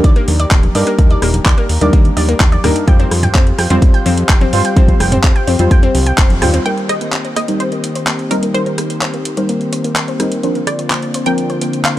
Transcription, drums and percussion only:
0.04 kick loud
0.04 closed hi-hat soft
0.16 closed hi-hat soft
0.28 open hi-hat loud
0.28 high conga medium
0.40 closed hi-hat soft
0.51 kick loud
0.51 clap loud
0.51 closed hi-hat soft
0.63 closed hi-hat soft
0.63 high conga medium
0.75 open hi-hat loud
0.87 closed hi-hat soft
0.99 kick loud
0.99 closed hi-hat soft
0.99 high conga medium
1.10 closed hi-hat soft
1.22 cross-stick medium
1.22 open hi-hat loud
1.34 closed hi-hat soft
1.34 high conga medium
1.46 kick loud
1.46 clap loud
1.46 closed hi-hat soft
1.58 closed hi-hat soft
1.69 open hi-hat loud
1.81 closed hi-hat medium
1.81 high conga medium
1.93 kick loud
1.93 closed hi-hat medium
2.05 closed hi-hat soft
2.17 open hi-hat loud
2.17 high conga medium
2.29 closed hi-hat soft
2.40 kick loud
2.40 clap loud
2.40 closed hi-hat medium
2.52 closed hi-hat soft
2.52 high conga medium
2.64 cross-stick medium
2.64 mid tom medium
2.64 open hi-hat loud
2.76 closed hi-hat soft
2.88 kick loud
2.88 closed hi-hat soft
2.88 high conga medium
3.00 closed hi-hat soft
3.11 cross-stick medium
3.11 open hi-hat loud
3.23 closed hi-hat medium
3.23 mid tom medium
3.23 high conga medium
3.35 kick loud
3.35 clap loud
3.35 closed hi-hat medium
3.47 closed hi-hat soft
3.59 cross-stick medium
3.59 open hi-hat loud
3.70 closed hi-hat medium
3.70 high conga medium
3.82 kick loud
3.82 closed hi-hat medium
3.94 closed hi-hat soft
4.06 open hi-hat medium
4.06 high conga medium
4.18 closed hi-hat medium
4.29 kick loud
4.29 clap loud
4.29 closed hi-hat medium
4.41 closed hi-hat soft
4.41 high conga loud
4.53 open hi-hat loud
4.65 closed hi-hat medium
4.76 kick loud
4.76 closed hi-hat medium
4.76 high conga medium
4.88 kick medium
4.88 closed hi-hat soft
5.00 cross-stick medium
5.00 open hi-hat loud
5.12 closed hi-hat medium
5.12 mid tom medium
5.12 high conga medium
5.24 kick loud
5.24 clap loud
5.24 closed hi-hat medium
5.36 closed hi-hat soft
5.47 open hi-hat loud
5.59 closed hi-hat medium
5.59 high conga medium
5.71 kick loud
5.71 closed hi-hat medium
5.83 closed hi-hat soft
5.95 open hi-hat medium
5.95 high conga medium
6.06 closed hi-hat medium
6.18 kick loud
6.18 clap loud
6.18 closed hi-hat medium
6.30 closed hi-hat soft
6.30 high conga loud
6.42 cross-stick medium
6.42 mid tom medium
6.42 open hi-hat loud
6.54 closed hi-hat medium
6.66 closed hi-hat soft
6.78 closed hi-hat soft
6.89 cross-stick medium
6.89 closed hi-hat medium
7.01 closed hi-hat soft
7.13 clap loud
7.13 closed hi-hat soft
7.25 closed hi-hat soft
7.36 cross-stick medium
7.36 closed hi-hat medium
7.48 closed hi-hat soft
7.60 closed hi-hat soft
7.72 closed hi-hat soft
7.84 closed hi-hat medium
7.95 closed hi-hat medium
8.07 clap loud
8.07 closed hi-hat soft
8.19 closed hi-hat soft
8.31 closed hi-hat medium
8.43 closed hi-hat medium
8.55 closed hi-hat soft
8.66 closed hi-hat soft
8.78 cross-stick medium
8.78 closed hi-hat medium
8.90 closed hi-hat soft
9.02 clap loud
9.02 closed hi-hat soft
9.14 closed hi-hat soft
9.25 closed hi-hat medium
9.37 closed hi-hat soft
9.49 closed hi-hat medium
9.61 closed hi-hat soft
9.73 closed hi-hat medium
9.84 closed hi-hat soft
9.96 clap loud
9.96 closed hi-hat soft
10.08 closed hi-hat soft
10.20 cross-stick medium
10.20 closed hi-hat medium
10.32 closed hi-hat soft
10.43 closed hi-hat soft
10.55 closed hi-hat soft
10.67 cross-stick medium
10.67 closed hi-hat medium
10.79 closed hi-hat soft
10.90 clap loud
10.90 closed hi-hat soft
11.02 closed hi-hat soft
11.14 closed hi-hat medium
11.26 closed hi-hat soft
11.38 closed hi-hat soft
11.50 closed hi-hat soft
11.61 closed hi-hat medium
11.73 closed hi-hat soft
11.85 clap loud
11.85 closed hi-hat soft

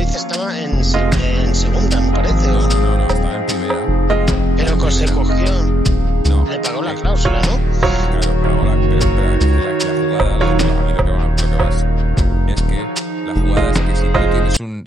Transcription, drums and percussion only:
0.33 cabasa medium
1.12 kick loud
1.12 snare medium
1.12 cabasa soft
1.91 cabasa soft
2.70 cabasa soft
3.10 cabasa soft
3.10 low woodblock medium
3.49 cabasa medium
3.70 low woodblock medium
4.28 kick loud
4.28 snare medium
4.28 cabasa medium
4.67 cabasa soft
5.07 cabasa medium
5.46 cabasa soft
5.86 kick loud
5.86 cabasa medium
6.25 cabasa soft
6.65 cabasa medium
7.26 kick medium
7.43 snare medium
7.43 cabasa medium
7.83 kick loud
7.83 low woodblock medium
8.22 cabasa medium
9.01 kick loud
9.01 cabasa medium
9.41 cabasa soft
9.80 cabasa medium
10.20 kick loud
10.20 low woodblock medium
10.59 snare medium
10.59 cabasa medium
10.99 kick loud
10.99 low woodblock medium
11.38 cabasa medium
11.60 kick medium
11.60 low woodblock medium
12.17 kick loud
12.17 cabasa medium
12.57 cabasa soft
12.96 cabasa medium
13.57 kick medium
13.76 snare medium
13.76 cabasa medium
14.15 kick loud
14.15 low woodblock medium

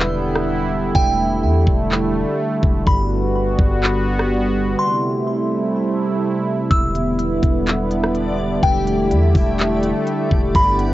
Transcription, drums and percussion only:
0.00 clap loud
0.35 cross-stick loud
0.95 kick loud
1.67 kick loud
1.92 clap loud
2.63 kick loud
2.87 kick loud
3.59 kick loud
3.84 clap loud
4.19 cross-stick loud
6.71 kick loud
6.71 closed hi-hat medium
6.95 closed hi-hat medium
7.19 closed hi-hat medium
7.43 kick loud
7.43 closed hi-hat medium
7.67 clap loud
7.67 closed hi-hat medium
7.91 closed hi-hat medium
8.03 cross-stick loud
8.15 closed hi-hat medium
8.63 kick loud
8.63 closed hi-hat medium
8.87 closed hi-hat medium
9.11 closed hi-hat medium
9.35 kick loud
9.35 open hi-hat medium
9.59 clap loud
9.59 closed hi-hat medium
9.83 closed hi-hat medium
10.07 closed hi-hat medium
10.31 kick loud
10.55 kick loud
10.55 closed hi-hat medium
10.79 closed hi-hat medium

